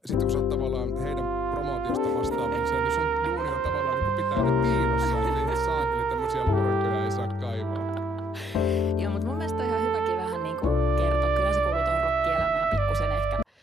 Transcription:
0, 0, Header, 1, 5, 480
1, 0, Start_track
1, 0, Tempo, 1058201
1, 55, Time_signature, 4, 2, 24, 8
1, 2455, Tempo, 1045296
1, 6135, End_track
2, 0, Start_track
2, 0, Title_t, "Flugelhorn"
2, 0, Program_c, 0, 56
2, 403, Note_on_c, 0, 65, 72
2, 889, Note_on_c, 0, 69, 75
2, 896, Note_off_c, 0, 65, 0
2, 1033, Note_off_c, 0, 69, 0
2, 1050, Note_on_c, 0, 70, 89
2, 1532, Note_on_c, 0, 72, 81
2, 1539, Note_off_c, 0, 70, 0
2, 2013, Note_on_c, 0, 70, 90
2, 2020, Note_off_c, 0, 72, 0
2, 2333, Note_on_c, 0, 69, 74
2, 2340, Note_off_c, 0, 70, 0
2, 2485, Note_on_c, 0, 70, 82
2, 2492, Note_off_c, 0, 69, 0
2, 2813, Note_on_c, 0, 69, 70
2, 2819, Note_off_c, 0, 70, 0
2, 2970, Note_on_c, 0, 67, 75
2, 2977, Note_off_c, 0, 69, 0
2, 3352, Note_off_c, 0, 67, 0
2, 3448, Note_on_c, 0, 64, 57
2, 3815, Note_off_c, 0, 64, 0
2, 4234, Note_on_c, 0, 69, 80
2, 4714, Note_on_c, 0, 72, 67
2, 4721, Note_off_c, 0, 69, 0
2, 4843, Note_off_c, 0, 72, 0
2, 4855, Note_on_c, 0, 73, 55
2, 4870, Note_on_c, 0, 74, 90
2, 4877, Note_off_c, 0, 73, 0
2, 5355, Note_on_c, 0, 76, 91
2, 5362, Note_off_c, 0, 74, 0
2, 5837, Note_on_c, 0, 74, 84
2, 5844, Note_off_c, 0, 76, 0
2, 6135, Note_off_c, 0, 74, 0
2, 6135, End_track
3, 0, Start_track
3, 0, Title_t, "Grand piano"
3, 0, Program_c, 1, 0
3, 41, Note_on_c, 1, 55, 45
3, 60, Note_on_c, 1, 60, 39
3, 78, Note_on_c, 1, 65, 41
3, 137, Control_c, 1, 64, 127
3, 852, Note_off_c, 1, 60, 0
3, 859, Note_on_c, 1, 60, 39
3, 861, Note_on_c, 1, 62, 35
3, 872, Note_on_c, 1, 67, 40
3, 1971, Note_off_c, 1, 55, 0
3, 1974, Note_on_c, 1, 58, 47
3, 1977, Note_on_c, 1, 61, 45
3, 1979, Note_off_c, 1, 60, 0
3, 1980, Note_off_c, 1, 62, 0
3, 1982, Control_c, 1, 64, 0
3, 1986, Note_off_c, 1, 67, 0
3, 1986, Note_on_c, 1, 64, 45
3, 1989, Note_off_c, 1, 65, 0
3, 1994, Note_on_c, 1, 67, 52
3, 2072, Control_c, 1, 64, 127
3, 2935, Note_off_c, 1, 64, 0
3, 2941, Note_off_c, 1, 67, 0
3, 2942, Note_on_c, 1, 64, 36
3, 2948, Note_on_c, 1, 67, 34
3, 2955, Note_on_c, 1, 69, 41
3, 3889, Note_off_c, 1, 67, 0
3, 3894, Note_on_c, 1, 57, 46
3, 3895, Note_on_c, 1, 62, 39
3, 3895, Note_on_c, 1, 67, 41
3, 3896, Note_off_c, 1, 58, 0
3, 3896, Note_on_c, 1, 72, 54
3, 3898, Note_off_c, 1, 61, 0
3, 3900, Note_off_c, 1, 64, 0
3, 3903, Control_c, 1, 64, 0
3, 3907, Note_off_c, 1, 69, 0
3, 3988, Control_c, 1, 64, 127
3, 4844, Note_off_c, 1, 62, 0
3, 4850, Note_on_c, 1, 62, 42
3, 4857, Note_on_c, 1, 65, 34
3, 4862, Note_on_c, 1, 69, 38
3, 5814, Note_off_c, 1, 57, 0
3, 5814, Note_off_c, 1, 62, 0
3, 5815, Note_off_c, 1, 67, 0
3, 5815, Note_off_c, 1, 72, 0
3, 5817, Note_off_c, 1, 65, 0
3, 5820, Note_off_c, 1, 69, 0
3, 5823, Control_c, 1, 64, 0
3, 5905, Control_c, 1, 64, 127
3, 6115, Note_on_c, 1, 57, 41
3, 6135, Note_off_c, 1, 57, 0
3, 6135, End_track
4, 0, Start_track
4, 0, Title_t, "Upright bass"
4, 0, Program_c, 2, 32
4, 56, Note_on_c, 2, 31, 65
4, 839, Note_off_c, 2, 31, 0
4, 1013, Note_on_c, 2, 38, 63
4, 1638, Note_off_c, 2, 38, 0
4, 1653, Note_on_c, 2, 41, 50
4, 1804, Note_off_c, 2, 41, 0
4, 1818, Note_on_c, 2, 43, 57
4, 1967, Note_off_c, 2, 43, 0
4, 1980, Note_on_c, 2, 36, 74
4, 2919, Note_off_c, 2, 36, 0
4, 2938, Note_on_c, 2, 43, 73
4, 3880, Note_off_c, 2, 43, 0
4, 3893, Note_on_c, 2, 41, 70
4, 4834, Note_off_c, 2, 41, 0
4, 4852, Note_on_c, 2, 36, 73
4, 5636, Note_off_c, 2, 36, 0
4, 5655, Note_on_c, 2, 30, 59
4, 5805, Note_off_c, 2, 30, 0
4, 5811, Note_on_c, 2, 31, 63
4, 6135, Note_off_c, 2, 31, 0
4, 6135, End_track
5, 0, Start_track
5, 0, Title_t, "Muted upright bass strokes"
5, 856, Note_on_c, 9, 29, 30
5, 901, Note_off_c, 9, 29, 0
5, 6135, End_track
0, 0, End_of_file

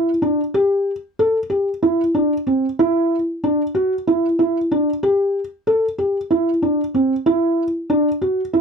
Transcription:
0, 0, Header, 1, 2, 480
1, 0, Start_track
1, 0, Tempo, 640342
1, 407, Time_signature, 7, 3, 24, 8
1, 6450, End_track
2, 0, Start_track
2, 0, Title_t, "Felt piano"
2, 0, Program_c, 0, 0
2, 165, Note_on_c, 0, 62, 73
2, 300, Note_off_c, 0, 62, 0
2, 407, Note_on_c, 0, 67, 82
2, 676, Note_off_c, 0, 67, 0
2, 894, Note_on_c, 0, 69, 81
2, 1026, Note_off_c, 0, 69, 0
2, 1123, Note_on_c, 0, 67, 69
2, 1258, Note_off_c, 0, 67, 0
2, 1368, Note_on_c, 0, 64, 75
2, 1502, Note_off_c, 0, 64, 0
2, 1608, Note_on_c, 0, 62, 70
2, 1742, Note_off_c, 0, 62, 0
2, 1849, Note_on_c, 0, 60, 70
2, 1983, Note_off_c, 0, 60, 0
2, 2093, Note_on_c, 0, 64, 85
2, 2360, Note_off_c, 0, 64, 0
2, 2576, Note_on_c, 0, 62, 85
2, 2707, Note_off_c, 0, 62, 0
2, 2808, Note_on_c, 0, 66, 74
2, 2942, Note_off_c, 0, 66, 0
2, 3054, Note_on_c, 0, 64, 70
2, 3186, Note_off_c, 0, 64, 0
2, 3291, Note_on_c, 0, 64, 70
2, 3424, Note_off_c, 0, 64, 0
2, 3534, Note_on_c, 0, 62, 69
2, 3666, Note_off_c, 0, 62, 0
2, 3771, Note_on_c, 0, 67, 84
2, 4038, Note_off_c, 0, 67, 0
2, 4251, Note_on_c, 0, 69, 81
2, 4384, Note_off_c, 0, 69, 0
2, 4486, Note_on_c, 0, 67, 70
2, 4620, Note_off_c, 0, 67, 0
2, 4727, Note_on_c, 0, 64, 68
2, 4861, Note_off_c, 0, 64, 0
2, 4965, Note_on_c, 0, 62, 68
2, 5100, Note_off_c, 0, 62, 0
2, 5206, Note_on_c, 0, 60, 72
2, 5340, Note_off_c, 0, 60, 0
2, 5443, Note_on_c, 0, 64, 78
2, 5712, Note_off_c, 0, 64, 0
2, 5919, Note_on_c, 0, 62, 82
2, 6055, Note_off_c, 0, 62, 0
2, 6158, Note_on_c, 0, 66, 69
2, 6295, Note_off_c, 0, 66, 0
2, 6397, Note_on_c, 0, 64, 69
2, 6450, Note_off_c, 0, 64, 0
2, 6450, End_track
0, 0, End_of_file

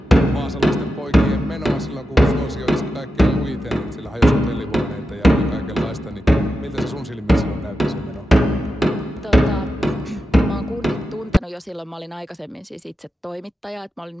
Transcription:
0, 0, Header, 1, 2, 480
1, 0, Start_track
1, 0, Tempo, 342466
1, 150, Time_signature, 3, 2, 24, 8
1, 8789, Tempo, 338028
1, 16029, End_track
2, 0, Start_track
2, 0, Title_t, "Frame drum"
2, 154, Note_on_c, 9, 64, 94
2, 294, Note_off_c, 9, 64, 0
2, 401, Note_on_c, 9, 64, 27
2, 541, Note_off_c, 9, 64, 0
2, 877, Note_on_c, 9, 64, 74
2, 1018, Note_off_c, 9, 64, 0
2, 1595, Note_on_c, 9, 64, 75
2, 1735, Note_off_c, 9, 64, 0
2, 1842, Note_on_c, 9, 64, 25
2, 1982, Note_off_c, 9, 64, 0
2, 2320, Note_on_c, 9, 64, 67
2, 2460, Note_off_c, 9, 64, 0
2, 3043, Note_on_c, 9, 64, 84
2, 3183, Note_off_c, 9, 64, 0
2, 3761, Note_on_c, 9, 64, 68
2, 3901, Note_off_c, 9, 64, 0
2, 4477, Note_on_c, 9, 64, 72
2, 4617, Note_off_c, 9, 64, 0
2, 4970, Note_on_c, 9, 64, 23
2, 5110, Note_off_c, 9, 64, 0
2, 5204, Note_on_c, 9, 64, 57
2, 5344, Note_off_c, 9, 64, 0
2, 5439, Note_on_c, 9, 64, 23
2, 5579, Note_off_c, 9, 64, 0
2, 5681, Note_on_c, 9, 64, 25
2, 5821, Note_off_c, 9, 64, 0
2, 5918, Note_on_c, 9, 64, 78
2, 6058, Note_off_c, 9, 64, 0
2, 6400, Note_on_c, 9, 64, 24
2, 6540, Note_off_c, 9, 64, 0
2, 6647, Note_on_c, 9, 64, 63
2, 6787, Note_off_c, 9, 64, 0
2, 6884, Note_on_c, 9, 64, 23
2, 7024, Note_off_c, 9, 64, 0
2, 7131, Note_on_c, 9, 64, 24
2, 7271, Note_off_c, 9, 64, 0
2, 7355, Note_on_c, 9, 64, 82
2, 7495, Note_off_c, 9, 64, 0
2, 7840, Note_on_c, 9, 64, 21
2, 7980, Note_off_c, 9, 64, 0
2, 8080, Note_on_c, 9, 64, 62
2, 8220, Note_off_c, 9, 64, 0
2, 8324, Note_on_c, 9, 64, 21
2, 8465, Note_off_c, 9, 64, 0
2, 8560, Note_on_c, 9, 64, 22
2, 8700, Note_off_c, 9, 64, 0
2, 8792, Note_on_c, 9, 64, 70
2, 8934, Note_off_c, 9, 64, 0
2, 9037, Note_on_c, 9, 64, 20
2, 9179, Note_off_c, 9, 64, 0
2, 9512, Note_on_c, 9, 64, 53
2, 9654, Note_off_c, 9, 64, 0
2, 10243, Note_on_c, 9, 64, 67
2, 10385, Note_off_c, 9, 64, 0
2, 10711, Note_on_c, 9, 64, 22
2, 10853, Note_off_c, 9, 64, 0
2, 10961, Note_on_c, 9, 64, 62
2, 11103, Note_off_c, 9, 64, 0
2, 11208, Note_on_c, 9, 64, 29
2, 11350, Note_off_c, 9, 64, 0
2, 11441, Note_on_c, 9, 64, 26
2, 11583, Note_off_c, 9, 64, 0
2, 11688, Note_on_c, 9, 64, 84
2, 11830, Note_off_c, 9, 64, 0
2, 12169, Note_on_c, 9, 64, 27
2, 12311, Note_off_c, 9, 64, 0
2, 12408, Note_on_c, 9, 64, 71
2, 12550, Note_off_c, 9, 64, 0
2, 12651, Note_on_c, 9, 64, 30
2, 12793, Note_off_c, 9, 64, 0
2, 12898, Note_on_c, 9, 64, 27
2, 13040, Note_off_c, 9, 64, 0
2, 13132, Note_on_c, 9, 64, 86
2, 13274, Note_off_c, 9, 64, 0
2, 13612, Note_on_c, 9, 64, 25
2, 13754, Note_off_c, 9, 64, 0
2, 13842, Note_on_c, 9, 64, 61
2, 13984, Note_off_c, 9, 64, 0
2, 14082, Note_on_c, 9, 64, 25
2, 14224, Note_off_c, 9, 64, 0
2, 14322, Note_on_c, 9, 64, 27
2, 14464, Note_off_c, 9, 64, 0
2, 14563, Note_on_c, 9, 64, 71
2, 14705, Note_off_c, 9, 64, 0
2, 15283, Note_on_c, 9, 64, 62
2, 15425, Note_off_c, 9, 64, 0
2, 15523, Note_on_c, 9, 64, 27
2, 15665, Note_off_c, 9, 64, 0
2, 16029, End_track
0, 0, End_of_file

